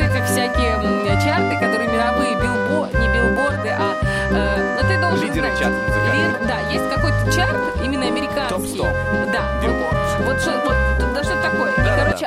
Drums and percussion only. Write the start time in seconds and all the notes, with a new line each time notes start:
0.01 kick
0.56 snare
0.85 snare
0.98 snare
1.09 kick
1.23 snare
1.37 snare
1.61 snare
1.86 snare
2.15 snare
2.38 kick, snare
2.54 snare
2.69 snare
2.82 snare
2.94 kick
3.48 snare
3.77 snare
3.89 snare
4.02 kick
4.16 snare
4.30 snare
4.55 snare
4.80 snare
5.09 snare
5.34 kick, snare
5.49 snare
5.64 snare
5.75 snare
5.88 kick
6.02 snare
6.17 snare
6.29 snare
6.42 snare
6.57 snare
6.71 snare
6.83 snare
6.97 kick
7.10 snare
7.23 snare
7.35 snare
7.48 snare
7.61 snare
7.74 snare
8.03 snare
8.14 snare
8.28 snare
8.43 snare
8.71 snare
8.83 kick
9.12 snare
9.38 snare
9.66 snare
9.79 snare
9.92 kick
10.06 snare
10.19 snare
10.45 snare
10.70 snare
10.99 snare
11.24 kick, snare
11.40 snare
11.54 snare
11.66 snare
11.78 kick
12.08 snare